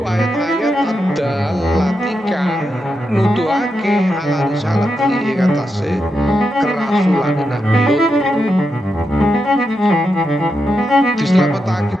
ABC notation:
X:1
M:12/8
L:1/16
Q:3/8=81
K:A
V:1 name="Cello" clef=bass
A,, B, D E D C A, F, D, B,, G,, F,, E,, F, A, B, A, G, F, E, D, B,, C, B,, | A,, G, B, C B, A, G, F, E, D, C, D, A,, G, B, C B, A, F, D, B,, G,, F,, E,, | D,, G, B, C B, A, G, F, E, D, C, B,, A,, B, D E D C A, F, D, B,, =G,, E,, | D,, G, B, C B, A, G, E, F, E, D, E, D,, G, B, C B, A, F, D, B,, A,, G,, F,, |]